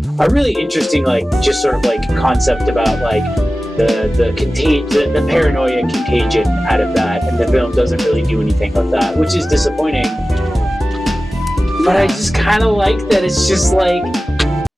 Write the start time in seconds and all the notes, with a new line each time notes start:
0.04 D3, closed hi-hat
0.18 closed hi-hat
0.29 D2, kick, closed hi-hat
0.44 closed hi-hat
0.55 E4 F4 A4 C5, closed hi-hat
0.70 closed hi-hat
0.80 C5, snare, closed hi-hat
0.95 E2, closed hi-hat
1.06 F#2, open hi-hat
1.21 F2 D5, closed hi-hat
1.31 E1 D3 E3 G3 B3 D4 E4 F#4 G4 B4 F#5, kick, closed hi-hat, crash
1.58 closed hi-hat
1.72 G1 A5
1.83 G5, snare, closed hi-hat
1.98 E1
2.09 E2 D3 B3 G4, kick, closed hi-hat
2.34 E1 F#5, kick, closed hi-hat
2.60 D4 F#4 G4 B4, kick, closed hi-hat
2.75 E5
2.86 E1 F#5, snare, closed hi-hat
3.11 F1, open hi-hat
3.27 E5
3.37 E1 D4 F#4 G4 B4 D5, kick, closed hi-hat
3.63 closed hi-hat
3.77 G1 B4
3.88 snare, closed hi-hat
4.03 E1
4.14 E2, kick, closed hi-hat
4.39 B1, kick, closed hi-hat
4.65 D4 F#4 G4 B4, kick, closed hi-hat
4.91 C5, snare, closed hi-hat
5.05 D2
5.16 D2 D3 F3 C4 D4 F4 A4, open hi-hat
5.31 D#2 D5
5.42 D2 F3 E4 A4 F5, kick, closed hi-hat
5.68 closed hi-hat
5.82 E2 A5
5.94 G5, snare, closed hi-hat
6.08 D2
6.19 D3 F3 E4 A4, kick, closed hi-hat
6.45 F2 F5, kick, closed hi-hat
6.70 C4 E4 F4 A4, kick, closed hi-hat
6.86 E5
6.96 F2 F5, snare, closed hi-hat
7.21 D#2, open hi-hat
7.37 E5
7.47 D2 C4 E4 F4 A4 D5, kick, closed hi-hat
7.73 kick, closed hi-hat
7.80 C5
7.87 E2 B4
7.99 snare, closed hi-hat
8.13 D2
8.24 D3, kick, closed hi-hat
8.50 D2, kick, closed hi-hat
8.75 C4 E4 F4 A4, kick, closed hi-hat
9.01 E5, snare, closed hi-hat
9.16 E2
9.26 F#2, open hi-hat
9.41 F2 G5
9.52 E1 E3 G3 D4 E4 F#4 G4 B4, kick, closed hi-hat
9.78 closed hi-hat
9.92 G1 F#5
10.04 snare, closed hi-hat
10.18 E1
10.29 E2 G3 F#4 B4, kick, closed hi-hat
10.55 E1 G5, kick, closed hi-hat
10.80 D4 F#4 G4 B4 A5, kick, closed hi-hat
11.06 E1, snare, closed hi-hat
11.31 F1 B5, open hi-hat
11.57 E1 D4 F#4 G4 B4 D6, kick, closed hi-hat
11.83 closed hi-hat
11.98 G1
12.09 snare, closed hi-hat
12.23 E1
12.35 E2, kick, closed hi-hat
12.60 B1, kick, closed hi-hat
12.85 D4 F#4 G4 B4, kick, closed hi-hat
13.06 D5
13.11 C5, snare, closed hi-hat
13.26 D2
13.36 D2 D3 F3 C4 D4 F4 A4 C5, open hi-hat
13.51 D#2 D5
13.62 D2 F3 E4 A4 F5, kick, closed hi-hat
13.88 closed hi-hat
14.03 E2 A5
14.14 G5, snare, closed hi-hat
14.28 D2
14.40 D3 F3 E4 A4, kick, closed hi-hat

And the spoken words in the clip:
a really interesting like just sort of like concept about like the the contag- the, the paranoia contagion out of that and the film doesn't really do anything with that which is disappointing. But i just kind of like that it's just like